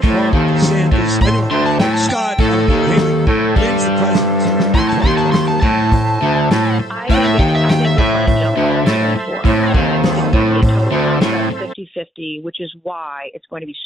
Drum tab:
HH |o---o---o---o---|o---o---o---o---|o---o---o---o---|o---o---o---o---|
SD |----o----o--o---|----o-------o-oo|----o-------o---|----o----o--o---|
BD |o-o---o-o-------|o-o---o-o-------|o-o---o-o-------|o-o---o-o-------|

HH |o---o---o---o---|
SD |----o----o--o---|
BD |o-o---o-o-------|